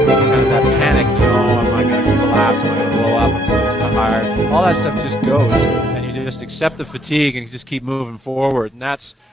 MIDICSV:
0, 0, Header, 1, 12, 480
1, 0, Start_track
1, 0, Tempo, 573614
1, 1001, Time_signature, 4, 2, 24, 8
1, 7496, End_track
2, 0, Start_track
2, 0, Title_t, "Violin section"
2, 0, Program_c, 0, 48
2, 0, Note_on_c, 0, 79, 80
2, 990, Note_on_c, 0, 80, 64
2, 1003, Note_off_c, 0, 79, 0
2, 4605, Note_on_c, 0, 79, 50
2, 4619, Note_off_c, 0, 80, 0
2, 4884, Note_off_c, 0, 79, 0
2, 7496, End_track
3, 0, Start_track
3, 0, Title_t, "Trumpet section"
3, 0, Program_c, 1, 61
3, 56, Note_on_c, 1, 76, 64
3, 219, Note_off_c, 1, 76, 0
3, 1003, Note_on_c, 1, 75, 55
3, 1168, Note_off_c, 1, 75, 0
3, 1954, Note_on_c, 1, 75, 50
3, 2121, Note_off_c, 1, 75, 0
3, 2923, Note_on_c, 1, 75, 43
3, 3093, Note_off_c, 1, 75, 0
3, 3890, Note_on_c, 1, 75, 46
3, 4061, Note_off_c, 1, 75, 0
3, 4618, Note_on_c, 1, 76, 45
3, 4824, Note_off_c, 1, 76, 0
3, 7496, End_track
4, 0, Start_track
4, 0, Title_t, "Violin section"
4, 0, Program_c, 2, 48
4, 64, Note_on_c, 2, 72, 73
4, 66, Note_on_c, 2, 67, 73
4, 109, Note_off_c, 2, 72, 0
4, 110, Note_off_c, 2, 67, 0
4, 186, Note_on_c, 2, 72, 50
4, 187, Note_off_c, 2, 72, 0
4, 187, Note_on_c, 2, 72, 55
4, 231, Note_off_c, 2, 72, 0
4, 310, Note_on_c, 2, 72, 52
4, 310, Note_on_c, 2, 76, 50
4, 353, Note_off_c, 2, 72, 0
4, 353, Note_off_c, 2, 76, 0
4, 426, Note_on_c, 2, 67, 62
4, 428, Note_on_c, 2, 72, 66
4, 470, Note_off_c, 2, 67, 0
4, 471, Note_off_c, 2, 72, 0
4, 538, Note_on_c, 2, 72, 51
4, 539, Note_off_c, 2, 72, 0
4, 539, Note_on_c, 2, 72, 51
4, 584, Note_off_c, 2, 72, 0
4, 670, Note_on_c, 2, 72, 45
4, 672, Note_on_c, 2, 76, 57
4, 713, Note_off_c, 2, 72, 0
4, 714, Note_off_c, 2, 76, 0
4, 779, Note_on_c, 2, 72, 73
4, 782, Note_on_c, 2, 67, 75
4, 824, Note_off_c, 2, 72, 0
4, 826, Note_off_c, 2, 67, 0
4, 1012, Note_on_c, 2, 68, 69
4, 1012, Note_on_c, 2, 71, 64
4, 1057, Note_off_c, 2, 68, 0
4, 1057, Note_off_c, 2, 71, 0
4, 1119, Note_on_c, 2, 71, 44
4, 1120, Note_off_c, 2, 71, 0
4, 1120, Note_on_c, 2, 71, 41
4, 1167, Note_off_c, 2, 71, 0
4, 1240, Note_on_c, 2, 75, 37
4, 1244, Note_on_c, 2, 71, 44
4, 1287, Note_off_c, 2, 75, 0
4, 1290, Note_off_c, 2, 71, 0
4, 1366, Note_on_c, 2, 68, 61
4, 1373, Note_on_c, 2, 71, 62
4, 1412, Note_off_c, 2, 68, 0
4, 1417, Note_off_c, 2, 71, 0
4, 1478, Note_on_c, 2, 71, 41
4, 1481, Note_off_c, 2, 71, 0
4, 1481, Note_on_c, 2, 71, 45
4, 1528, Note_off_c, 2, 71, 0
4, 1599, Note_on_c, 2, 71, 44
4, 1605, Note_on_c, 2, 75, 43
4, 1646, Note_off_c, 2, 71, 0
4, 1650, Note_off_c, 2, 75, 0
4, 1725, Note_on_c, 2, 71, 54
4, 1732, Note_on_c, 2, 68, 64
4, 1771, Note_off_c, 2, 71, 0
4, 1776, Note_off_c, 2, 68, 0
4, 1838, Note_on_c, 2, 71, 38
4, 1885, Note_off_c, 2, 71, 0
4, 1959, Note_on_c, 2, 71, 61
4, 1960, Note_on_c, 2, 68, 62
4, 2006, Note_off_c, 2, 68, 0
4, 2006, Note_off_c, 2, 71, 0
4, 2076, Note_on_c, 2, 71, 42
4, 2124, Note_off_c, 2, 71, 0
4, 2203, Note_on_c, 2, 75, 45
4, 2207, Note_on_c, 2, 71, 38
4, 2249, Note_off_c, 2, 75, 0
4, 2253, Note_off_c, 2, 71, 0
4, 2312, Note_on_c, 2, 68, 55
4, 2315, Note_on_c, 2, 71, 57
4, 2360, Note_off_c, 2, 68, 0
4, 2363, Note_off_c, 2, 71, 0
4, 2437, Note_on_c, 2, 71, 40
4, 2441, Note_off_c, 2, 71, 0
4, 2441, Note_on_c, 2, 71, 44
4, 2488, Note_off_c, 2, 71, 0
4, 2567, Note_on_c, 2, 75, 42
4, 2568, Note_on_c, 2, 71, 45
4, 2614, Note_off_c, 2, 71, 0
4, 2614, Note_off_c, 2, 75, 0
4, 2688, Note_on_c, 2, 68, 56
4, 2691, Note_on_c, 2, 71, 49
4, 2734, Note_off_c, 2, 68, 0
4, 2737, Note_off_c, 2, 71, 0
4, 2920, Note_on_c, 2, 71, 55
4, 2923, Note_on_c, 2, 68, 53
4, 2969, Note_off_c, 2, 71, 0
4, 2971, Note_off_c, 2, 68, 0
4, 3046, Note_on_c, 2, 71, 34
4, 3047, Note_off_c, 2, 71, 0
4, 3047, Note_on_c, 2, 71, 31
4, 3095, Note_off_c, 2, 71, 0
4, 3176, Note_on_c, 2, 75, 35
4, 3182, Note_on_c, 2, 71, 36
4, 3223, Note_off_c, 2, 75, 0
4, 3227, Note_off_c, 2, 71, 0
4, 3285, Note_on_c, 2, 71, 46
4, 3286, Note_on_c, 2, 68, 48
4, 3334, Note_off_c, 2, 71, 0
4, 3335, Note_off_c, 2, 68, 0
4, 3409, Note_on_c, 2, 71, 34
4, 3410, Note_off_c, 2, 71, 0
4, 3410, Note_on_c, 2, 71, 36
4, 3458, Note_off_c, 2, 71, 0
4, 3530, Note_on_c, 2, 75, 35
4, 3532, Note_on_c, 2, 71, 36
4, 3579, Note_off_c, 2, 75, 0
4, 3581, Note_off_c, 2, 71, 0
4, 3658, Note_on_c, 2, 71, 42
4, 3659, Note_on_c, 2, 68, 47
4, 3706, Note_off_c, 2, 68, 0
4, 3706, Note_off_c, 2, 71, 0
4, 3781, Note_on_c, 2, 71, 36
4, 3785, Note_off_c, 2, 71, 0
4, 3785, Note_on_c, 2, 71, 33
4, 3832, Note_off_c, 2, 71, 0
4, 3900, Note_on_c, 2, 71, 45
4, 3904, Note_on_c, 2, 68, 43
4, 3948, Note_off_c, 2, 71, 0
4, 3951, Note_off_c, 2, 68, 0
4, 4023, Note_on_c, 2, 71, 35
4, 4026, Note_off_c, 2, 71, 0
4, 4026, Note_on_c, 2, 71, 35
4, 4072, Note_off_c, 2, 71, 0
4, 4150, Note_on_c, 2, 71, 38
4, 4151, Note_on_c, 2, 75, 36
4, 4197, Note_off_c, 2, 71, 0
4, 4197, Note_off_c, 2, 75, 0
4, 4269, Note_on_c, 2, 68, 44
4, 4273, Note_on_c, 2, 71, 44
4, 4315, Note_off_c, 2, 68, 0
4, 4318, Note_off_c, 2, 71, 0
4, 4402, Note_on_c, 2, 71, 36
4, 4446, Note_off_c, 2, 71, 0
4, 4508, Note_on_c, 2, 75, 38
4, 4516, Note_on_c, 2, 71, 38
4, 4556, Note_off_c, 2, 75, 0
4, 4562, Note_off_c, 2, 71, 0
4, 4635, Note_on_c, 2, 76, 48
4, 4900, Note_off_c, 2, 76, 0
4, 7496, End_track
5, 0, Start_track
5, 0, Title_t, "French horn section"
5, 0, Program_c, 3, 60
5, 57, Note_on_c, 3, 67, 80
5, 1004, Note_off_c, 3, 67, 0
5, 1005, Note_on_c, 3, 65, 77
5, 1469, Note_off_c, 3, 65, 0
5, 1478, Note_on_c, 3, 63, 64
5, 1954, Note_off_c, 3, 63, 0
5, 1957, Note_on_c, 3, 61, 74
5, 2923, Note_off_c, 3, 61, 0
5, 2932, Note_on_c, 3, 59, 55
5, 4357, Note_off_c, 3, 59, 0
5, 4628, Note_on_c, 3, 64, 53
5, 4829, Note_off_c, 3, 64, 0
5, 7496, End_track
6, 0, Start_track
6, 0, Title_t, "Viola section"
6, 0, Program_c, 4, 48
6, 45, Note_on_c, 4, 55, 62
6, 280, Note_off_c, 4, 55, 0
6, 280, Note_on_c, 4, 54, 62
6, 508, Note_on_c, 4, 52, 63
6, 521, Note_off_c, 4, 54, 0
6, 749, Note_off_c, 4, 52, 0
6, 749, Note_on_c, 4, 55, 58
6, 985, Note_on_c, 4, 56, 58
6, 994, Note_off_c, 4, 55, 0
6, 1225, Note_on_c, 4, 58, 61
6, 1231, Note_off_c, 4, 56, 0
6, 1461, Note_on_c, 4, 59, 63
6, 1469, Note_off_c, 4, 58, 0
6, 1703, Note_on_c, 4, 61, 58
6, 1707, Note_off_c, 4, 59, 0
6, 1946, Note_on_c, 4, 59, 55
6, 1948, Note_off_c, 4, 61, 0
6, 2190, Note_off_c, 4, 59, 0
6, 2193, Note_on_c, 4, 58, 51
6, 2435, Note_off_c, 4, 58, 0
6, 2437, Note_on_c, 4, 56, 53
6, 2671, Note_on_c, 4, 54, 45
6, 2678, Note_off_c, 4, 56, 0
6, 2918, Note_off_c, 4, 54, 0
6, 2919, Note_on_c, 4, 56, 54
6, 4590, Note_off_c, 4, 56, 0
6, 4608, Note_on_c, 4, 64, 49
6, 4886, Note_off_c, 4, 64, 0
6, 7496, End_track
7, 0, Start_track
7, 0, Title_t, "Trombone section"
7, 0, Program_c, 5, 61
7, 45, Note_on_c, 5, 60, 60
7, 52, Note_on_c, 5, 43, 61
7, 212, Note_off_c, 5, 60, 0
7, 217, Note_off_c, 5, 43, 0
7, 1013, Note_on_c, 5, 59, 55
7, 1014, Note_on_c, 5, 44, 54
7, 1174, Note_off_c, 5, 59, 0
7, 1175, Note_off_c, 5, 44, 0
7, 1952, Note_on_c, 5, 44, 49
7, 1954, Note_on_c, 5, 59, 49
7, 2120, Note_off_c, 5, 44, 0
7, 2121, Note_off_c, 5, 59, 0
7, 2917, Note_on_c, 5, 44, 45
7, 2921, Note_on_c, 5, 59, 43
7, 3089, Note_off_c, 5, 44, 0
7, 3091, Note_off_c, 5, 59, 0
7, 3912, Note_on_c, 5, 59, 43
7, 3917, Note_on_c, 5, 44, 44
7, 4076, Note_off_c, 5, 59, 0
7, 4079, Note_off_c, 5, 44, 0
7, 4647, Note_on_c, 5, 43, 47
7, 4652, Note_on_c, 5, 59, 49
7, 4842, Note_off_c, 5, 43, 0
7, 4845, Note_off_c, 5, 59, 0
7, 7496, End_track
8, 0, Start_track
8, 0, Title_t, "Cello section"
8, 0, Program_c, 6, 48
8, 48, Note_on_c, 6, 48, 75
8, 96, Note_off_c, 6, 48, 0
8, 173, Note_on_c, 6, 48, 50
8, 220, Note_off_c, 6, 48, 0
8, 287, Note_on_c, 6, 48, 51
8, 335, Note_off_c, 6, 48, 0
8, 408, Note_on_c, 6, 48, 71
8, 455, Note_off_c, 6, 48, 0
8, 526, Note_on_c, 6, 48, 50
8, 574, Note_off_c, 6, 48, 0
8, 651, Note_on_c, 6, 48, 49
8, 697, Note_off_c, 6, 48, 0
8, 765, Note_on_c, 6, 48, 68
8, 812, Note_off_c, 6, 48, 0
8, 1001, Note_on_c, 6, 44, 68
8, 1049, Note_off_c, 6, 44, 0
8, 1121, Note_on_c, 6, 44, 46
8, 1168, Note_off_c, 6, 44, 0
8, 1237, Note_on_c, 6, 44, 45
8, 1285, Note_off_c, 6, 44, 0
8, 1353, Note_on_c, 6, 44, 64
8, 1401, Note_off_c, 6, 44, 0
8, 1476, Note_on_c, 6, 44, 42
8, 1524, Note_off_c, 6, 44, 0
8, 1589, Note_on_c, 6, 44, 45
8, 1638, Note_off_c, 6, 44, 0
8, 1710, Note_on_c, 6, 44, 61
8, 1759, Note_off_c, 6, 44, 0
8, 1826, Note_on_c, 6, 44, 47
8, 1875, Note_off_c, 6, 44, 0
8, 1947, Note_on_c, 6, 44, 57
8, 1996, Note_off_c, 6, 44, 0
8, 2065, Note_on_c, 6, 44, 42
8, 2114, Note_off_c, 6, 44, 0
8, 2188, Note_on_c, 6, 44, 42
8, 2238, Note_off_c, 6, 44, 0
8, 2315, Note_on_c, 6, 44, 55
8, 2363, Note_off_c, 6, 44, 0
8, 2432, Note_on_c, 6, 44, 37
8, 2481, Note_off_c, 6, 44, 0
8, 2543, Note_on_c, 6, 44, 37
8, 2594, Note_off_c, 6, 44, 0
8, 2666, Note_on_c, 6, 44, 55
8, 2717, Note_off_c, 6, 44, 0
8, 2909, Note_on_c, 6, 44, 50
8, 2960, Note_off_c, 6, 44, 0
8, 3032, Note_on_c, 6, 44, 38
8, 3083, Note_off_c, 6, 44, 0
8, 3158, Note_on_c, 6, 44, 33
8, 3208, Note_off_c, 6, 44, 0
8, 3285, Note_on_c, 6, 44, 53
8, 3334, Note_off_c, 6, 44, 0
8, 3409, Note_on_c, 6, 44, 34
8, 3458, Note_off_c, 6, 44, 0
8, 3528, Note_on_c, 6, 44, 37
8, 3577, Note_off_c, 6, 44, 0
8, 3648, Note_on_c, 6, 44, 50
8, 3698, Note_off_c, 6, 44, 0
8, 3771, Note_on_c, 6, 44, 36
8, 3820, Note_off_c, 6, 44, 0
8, 3888, Note_on_c, 6, 44, 48
8, 3938, Note_off_c, 6, 44, 0
8, 4005, Note_on_c, 6, 44, 35
8, 4056, Note_off_c, 6, 44, 0
8, 4135, Note_on_c, 6, 44, 36
8, 4184, Note_off_c, 6, 44, 0
8, 4251, Note_on_c, 6, 44, 47
8, 4301, Note_off_c, 6, 44, 0
8, 4372, Note_on_c, 6, 44, 36
8, 4423, Note_off_c, 6, 44, 0
8, 4494, Note_on_c, 6, 44, 33
8, 4544, Note_off_c, 6, 44, 0
8, 4609, Note_on_c, 6, 40, 50
8, 4886, Note_off_c, 6, 40, 0
8, 7496, End_track
9, 0, Start_track
9, 0, Title_t, "Timpani"
9, 0, Program_c, 7, 47
9, 4615, Note_on_c, 7, 40, 61
9, 4845, Note_off_c, 7, 40, 0
9, 7496, End_track
10, 0, Start_track
10, 0, Title_t, "Double bass section"
10, 0, Program_c, 8, 48
10, 39, Note_on_c, 8, 36, 71
10, 89, Note_off_c, 8, 36, 0
10, 286, Note_on_c, 8, 36, 51
10, 334, Note_off_c, 8, 36, 0
10, 524, Note_on_c, 8, 36, 47
10, 572, Note_off_c, 8, 36, 0
10, 756, Note_on_c, 8, 36, 68
10, 805, Note_off_c, 8, 36, 0
10, 995, Note_on_c, 8, 32, 65
10, 1044, Note_off_c, 8, 32, 0
10, 1236, Note_on_c, 8, 32, 49
10, 1284, Note_off_c, 8, 32, 0
10, 1483, Note_on_c, 8, 32, 44
10, 1529, Note_off_c, 8, 32, 0
10, 1728, Note_on_c, 8, 32, 59
10, 1773, Note_off_c, 8, 32, 0
10, 1955, Note_on_c, 8, 32, 59
10, 2003, Note_off_c, 8, 32, 0
10, 2204, Note_on_c, 8, 32, 38
10, 2250, Note_off_c, 8, 32, 0
10, 2445, Note_on_c, 8, 32, 41
10, 2491, Note_off_c, 8, 32, 0
10, 2688, Note_on_c, 8, 32, 53
10, 2734, Note_off_c, 8, 32, 0
10, 2924, Note_on_c, 8, 32, 52
10, 2973, Note_off_c, 8, 32, 0
10, 3176, Note_on_c, 8, 32, 39
10, 3223, Note_off_c, 8, 32, 0
10, 3418, Note_on_c, 8, 32, 35
10, 3465, Note_off_c, 8, 32, 0
10, 3665, Note_on_c, 8, 32, 51
10, 3711, Note_off_c, 8, 32, 0
10, 3913, Note_on_c, 8, 32, 46
10, 3958, Note_off_c, 8, 32, 0
10, 4156, Note_on_c, 8, 32, 34
10, 4201, Note_off_c, 8, 32, 0
10, 4396, Note_on_c, 8, 32, 33
10, 4441, Note_off_c, 8, 32, 0
10, 4635, Note_on_c, 8, 28, 50
10, 4900, Note_off_c, 8, 28, 0
10, 7496, End_track
11, 0, Start_track
11, 0, Title_t, "Tuba"
11, 0, Program_c, 10, 58
11, 58, Note_on_c, 10, 36, 67
11, 104, Note_off_c, 10, 36, 0
11, 297, Note_on_c, 10, 36, 48
11, 343, Note_off_c, 10, 36, 0
11, 529, Note_on_c, 10, 36, 47
11, 575, Note_off_c, 10, 36, 0
11, 767, Note_on_c, 10, 36, 69
11, 814, Note_off_c, 10, 36, 0
11, 1003, Note_on_c, 10, 32, 62
11, 1050, Note_off_c, 10, 32, 0
11, 1240, Note_on_c, 10, 32, 47
11, 1288, Note_off_c, 10, 32, 0
11, 1479, Note_on_c, 10, 32, 44
11, 1526, Note_off_c, 10, 32, 0
11, 1718, Note_on_c, 10, 32, 61
11, 1765, Note_off_c, 10, 32, 0
11, 1960, Note_on_c, 10, 32, 58
11, 2007, Note_off_c, 10, 32, 0
11, 2199, Note_on_c, 10, 32, 41
11, 2246, Note_off_c, 10, 32, 0
11, 2440, Note_on_c, 10, 32, 36
11, 2487, Note_off_c, 10, 32, 0
11, 2685, Note_on_c, 10, 32, 57
11, 2732, Note_off_c, 10, 32, 0
11, 2926, Note_on_c, 10, 32, 45
11, 2974, Note_off_c, 10, 32, 0
11, 3177, Note_on_c, 10, 32, 36
11, 3224, Note_off_c, 10, 32, 0
11, 3423, Note_on_c, 10, 32, 39
11, 3469, Note_off_c, 10, 32, 0
11, 3661, Note_on_c, 10, 32, 52
11, 3708, Note_off_c, 10, 32, 0
11, 3905, Note_on_c, 10, 32, 51
11, 3951, Note_off_c, 10, 32, 0
11, 4148, Note_on_c, 10, 32, 35
11, 4194, Note_off_c, 10, 32, 0
11, 4395, Note_on_c, 10, 32, 31
11, 4441, Note_off_c, 10, 32, 0
11, 4632, Note_on_c, 10, 28, 52
11, 4832, Note_off_c, 10, 28, 0
11, 7496, End_track
12, 0, Start_track
12, 0, Title_t, "Taiko and cinematic ensemble drums"
12, 166, Note_on_c, 9, 45, 42
12, 250, Note_off_c, 9, 45, 0
12, 640, Note_on_c, 9, 45, 44
12, 724, Note_off_c, 9, 45, 0
12, 760, Note_on_c, 9, 41, 69
12, 844, Note_off_c, 9, 41, 0
12, 878, Note_on_c, 9, 45, 44
12, 961, Note_off_c, 9, 45, 0
12, 998, Note_on_c, 9, 41, 80
12, 1082, Note_off_c, 9, 41, 0
12, 1352, Note_on_c, 9, 41, 71
12, 1436, Note_off_c, 9, 41, 0
12, 1715, Note_on_c, 9, 41, 65
12, 1798, Note_off_c, 9, 41, 0
12, 2673, Note_on_c, 9, 41, 64
12, 2757, Note_off_c, 9, 41, 0
12, 2914, Note_on_c, 9, 41, 75
12, 2997, Note_off_c, 9, 41, 0
12, 3283, Note_on_c, 9, 41, 67
12, 3366, Note_off_c, 9, 41, 0
12, 3647, Note_on_c, 9, 41, 65
12, 3731, Note_off_c, 9, 41, 0
12, 4373, Note_on_c, 9, 48, 72
12, 4456, Note_off_c, 9, 48, 0
12, 4493, Note_on_c, 9, 45, 73
12, 4577, Note_off_c, 9, 45, 0
12, 4618, Note_on_c, 9, 41, 74
12, 4702, Note_off_c, 9, 41, 0
12, 7496, End_track
0, 0, End_of_file